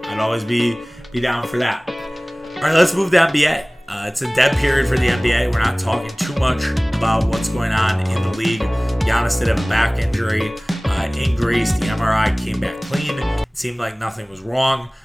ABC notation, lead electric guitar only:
X:1
M:4/4
L:1/16
Q:"Swing 16ths" 1/4=107
K:Bm
V:1 name="Lead electric guitar"
A z12 E z2 | z2 F z8 z3 A A | A z2 F z12 | E E z12 z2 |
A z12 E z2 | z2 F z8 z3 A A |]